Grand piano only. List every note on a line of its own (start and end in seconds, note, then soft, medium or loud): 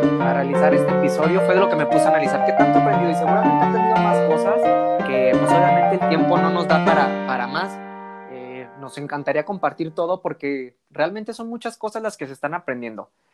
0.02 0.16 D3 medium
0.02 0.17 D4 medium
0.02 0.17 D5 medium
0.20 0.48 F3 medium
0.20 0.48 F4 medium
0.20 0.48 A#4 medium
0.54 0.68 F#3 medium
0.54 0.68 F#4 medium
0.54 0.68 A4 medium
0.71 0.85 D3 medium
0.71 0.85 D4 medium
0.71 0.86 D5 medium
0.88 1.16 F#3 medium
0.88 1.16 F#4 medium
0.88 1.16 A4 medium
1.22 1.50 F3 medium
1.22 1.51 F4 medium
1.22 1.51 F5 loud
1.56 1.84 A#3 medium
1.56 1.85 A#4 medium
1.56 1.85 D5 medium
1.91 2.19 D#3 medium
1.91 2.19 D#4 medium
1.91 2.19 D#5 medium
2.25 2.53 G3 medium
2.25 2.53 G4 medium
2.25 2.53 C5 medium
2.59 2.73 D3 medium
2.59 2.73 D4 loud
2.59 2.73 D5 medium
2.76 2.90 D3 loud
2.76 2.90 D4 medium
2.76 2.90 D5 medium
2.92 3.21 F3 medium
2.92 3.21 F4 medium
2.92 3.21 A#4 medium
3.27 3.41 F#3 medium
3.27 3.41 F#4 medium
3.27 3.42 A4 medium
3.44 3.58 D3 medium
3.44 3.59 D4 medium
3.44 3.59 D5 medium
3.61 3.90 F#3 medium
3.61 3.90 F#4 medium
3.61 3.90 A4 medium
3.96 4.24 F3 loud
3.96 4.24 F4 loud
3.96 4.24 F5 medium
4.30 4.58 A#3 medium
4.30 4.58 A#4 medium
4.30 4.58 D5 medium
4.64 4.92 D#3 medium
4.64 4.93 D#4 medium
4.64 4.93 D#5 medium
4.99 5.27 G3 medium
4.99 5.27 G4 medium
4.99 5.27 C5 medium
5.33 5.47 D3 medium
5.33 5.47 D4 loud
5.33 5.47 D5 loud
5.51 5.64 D3 medium
5.51 5.64 D4 medium
5.51 5.65 D5 medium
5.67 5.95 F3 medium
5.67 5.95 F4 medium
5.67 5.96 A#4 medium
6.01 6.15 F#3 medium
6.01 6.15 F#4 medium
6.01 6.16 A4 medium
6.19 6.33 D3 medium
6.19 6.33 D4 medium
6.19 6.33 D5 medium
6.35 6.63 F#3 medium
6.35 6.64 F#4 medium
6.35 6.64 A4 medium
6.69 6.84 F3 loud
6.69 6.84 F4 loud
6.69 6.84 F5 medium
6.86 9.99 G3 loud
6.86 9.99 D4 medium
6.86 9.99 F4 medium
6.86 9.99 G4 medium
6.86 10.00 A#4 medium
6.86 10.00 D5 loud